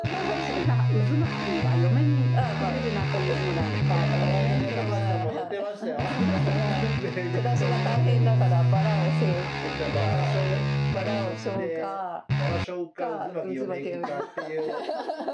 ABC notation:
X:1
M:4/4
L:1/16
Q:1/4=76
K:Bdor
V:1 name="Distorted electric guitar" clef=bass
C,,3 B,,3 C,,2 B,,4 ^D,,3 C,,- | C,,2 G,, C,,4 A,,3 z4 C,, F,, | C,,3 B,,3 C,,2 B,,4 ^D,,3 C,,- | C,,2 G,, C,,4 A,,3 z4 C,, F,, |]
V:2 name="Distorted electric guitar" clef=bass
C,,3 B,,3 C,,2 B,,4 ^D,,3 C,,- | C,,2 G,, C,,4 A,,3 z4 C,, F,, | C,,3 B,,3 C,,2 B,,4 ^D,,3 C,,- | C,,2 G,, C,,4 A,,3 z4 C,, F,, |]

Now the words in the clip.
それが渦巻きは嫁にあまあくれるなというぐらいあ、この間ね、高橋さんも言ってましたよ。暮らしが大変だからバラを背負くだからバラショウ、バラを消化バラショウか、渦巻き呼んでいくかっていう、あ